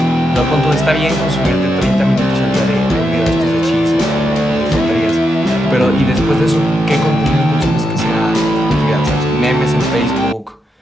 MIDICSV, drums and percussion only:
0, 0, Header, 1, 2, 480
1, 0, Start_track
1, 0, Tempo, 726392
1, 243, Time_signature, 4, 2, 24, 8
1, 6824, End_track
2, 0, Start_track
2, 0, Title_t, "Drums"
2, 0, Note_on_c, 9, 51, 60
2, 66, Note_off_c, 9, 51, 0
2, 236, Note_on_c, 9, 51, 95
2, 238, Note_on_c, 9, 36, 102
2, 302, Note_off_c, 9, 51, 0
2, 304, Note_off_c, 9, 36, 0
2, 476, Note_on_c, 9, 51, 80
2, 542, Note_off_c, 9, 51, 0
2, 721, Note_on_c, 9, 51, 86
2, 729, Note_on_c, 9, 38, 97
2, 787, Note_off_c, 9, 51, 0
2, 795, Note_off_c, 9, 38, 0
2, 959, Note_on_c, 9, 36, 104
2, 960, Note_on_c, 9, 51, 73
2, 1025, Note_off_c, 9, 36, 0
2, 1026, Note_off_c, 9, 51, 0
2, 1200, Note_on_c, 9, 36, 91
2, 1204, Note_on_c, 9, 51, 99
2, 1266, Note_off_c, 9, 36, 0
2, 1270, Note_off_c, 9, 51, 0
2, 1436, Note_on_c, 9, 51, 71
2, 1502, Note_off_c, 9, 51, 0
2, 1678, Note_on_c, 9, 51, 93
2, 1686, Note_on_c, 9, 38, 127
2, 1744, Note_off_c, 9, 51, 0
2, 1752, Note_off_c, 9, 38, 0
2, 1804, Note_on_c, 9, 38, 31
2, 1870, Note_off_c, 9, 38, 0
2, 1915, Note_on_c, 9, 51, 62
2, 1918, Note_on_c, 9, 36, 94
2, 1981, Note_off_c, 9, 51, 0
2, 1984, Note_off_c, 9, 36, 0
2, 2155, Note_on_c, 9, 51, 92
2, 2157, Note_on_c, 9, 36, 105
2, 2221, Note_off_c, 9, 51, 0
2, 2223, Note_off_c, 9, 36, 0
2, 2398, Note_on_c, 9, 51, 76
2, 2464, Note_off_c, 9, 51, 0
2, 2639, Note_on_c, 9, 51, 89
2, 2647, Note_on_c, 9, 38, 114
2, 2705, Note_off_c, 9, 51, 0
2, 2713, Note_off_c, 9, 38, 0
2, 2880, Note_on_c, 9, 51, 73
2, 2947, Note_off_c, 9, 51, 0
2, 3118, Note_on_c, 9, 36, 107
2, 3118, Note_on_c, 9, 51, 90
2, 3184, Note_off_c, 9, 36, 0
2, 3184, Note_off_c, 9, 51, 0
2, 3362, Note_on_c, 9, 51, 61
2, 3428, Note_off_c, 9, 51, 0
2, 3606, Note_on_c, 9, 38, 72
2, 3672, Note_off_c, 9, 38, 0
2, 3725, Note_on_c, 9, 48, 63
2, 3791, Note_off_c, 9, 48, 0
2, 3839, Note_on_c, 9, 45, 86
2, 3906, Note_off_c, 9, 45, 0
2, 3964, Note_on_c, 9, 43, 84
2, 4030, Note_off_c, 9, 43, 0
2, 4078, Note_on_c, 9, 36, 99
2, 4080, Note_on_c, 9, 51, 91
2, 4144, Note_off_c, 9, 36, 0
2, 4146, Note_off_c, 9, 51, 0
2, 4319, Note_on_c, 9, 51, 75
2, 4385, Note_off_c, 9, 51, 0
2, 4563, Note_on_c, 9, 51, 84
2, 4571, Note_on_c, 9, 38, 97
2, 4629, Note_off_c, 9, 51, 0
2, 4637, Note_off_c, 9, 38, 0
2, 4798, Note_on_c, 9, 36, 104
2, 4803, Note_on_c, 9, 51, 60
2, 4864, Note_off_c, 9, 36, 0
2, 4870, Note_off_c, 9, 51, 0
2, 5037, Note_on_c, 9, 36, 99
2, 5039, Note_on_c, 9, 51, 91
2, 5103, Note_off_c, 9, 36, 0
2, 5105, Note_off_c, 9, 51, 0
2, 5277, Note_on_c, 9, 51, 71
2, 5343, Note_off_c, 9, 51, 0
2, 5516, Note_on_c, 9, 51, 97
2, 5524, Note_on_c, 9, 38, 118
2, 5582, Note_off_c, 9, 51, 0
2, 5590, Note_off_c, 9, 38, 0
2, 5644, Note_on_c, 9, 38, 32
2, 5710, Note_off_c, 9, 38, 0
2, 5756, Note_on_c, 9, 36, 96
2, 5757, Note_on_c, 9, 51, 70
2, 5822, Note_off_c, 9, 36, 0
2, 5823, Note_off_c, 9, 51, 0
2, 5996, Note_on_c, 9, 36, 96
2, 5997, Note_on_c, 9, 51, 105
2, 6062, Note_off_c, 9, 36, 0
2, 6063, Note_off_c, 9, 51, 0
2, 6238, Note_on_c, 9, 51, 69
2, 6304, Note_off_c, 9, 51, 0
2, 6478, Note_on_c, 9, 51, 83
2, 6486, Note_on_c, 9, 38, 101
2, 6544, Note_off_c, 9, 51, 0
2, 6552, Note_off_c, 9, 38, 0
2, 6605, Note_on_c, 9, 38, 30
2, 6671, Note_off_c, 9, 38, 0
2, 6715, Note_on_c, 9, 51, 64
2, 6781, Note_off_c, 9, 51, 0
2, 6824, End_track
0, 0, End_of_file